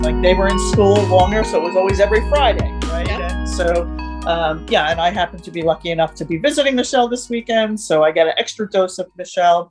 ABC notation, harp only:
X:1
M:4/4
L:1/8
Q:1/4=129
K:G#m
V:1 name="Harp"
[fa] a f A a f A a | g2 G g d2 g d- | d g d G g d G g | a2 A a f2 a f- |
f a f A a f A a |]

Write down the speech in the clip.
Like they were in school longer so it was always every friday right? Yep. and so um, yeah, and I happen to be lucky enough to be visiting Michelle this weekend, so I get an extra dose of Michelle.